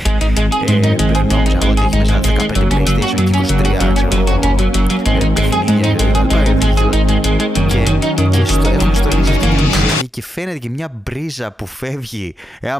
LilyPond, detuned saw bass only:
\new Staff \with { instrumentName = "Detuned saw bass" } { \clef bass \time 4/4 \key aes \mixolydian \tempo 4 = 96 aes,,16 aes,,16 aes,,16 r16 aes,8 aes,,8 aes,,8 aes,,8 aes,,8 aes,,16 r16 | ges,,16 ges,,16 ges,,16 r16 ges,8 ges,,8 ges,,8 ges,,8 ges,,8 ges,,16 r16 | aes,,16 aes,,16 aes,,16 r16 aes,8 aes,,8 aes,,8 aes,,8 aes,,8 aes,,16 r16 | ges,,16 ges,,16 ges,,16 r16 ges,8 ges,,8 ges,,8 ges,,8 ges,,8 ges,,16 r16 | }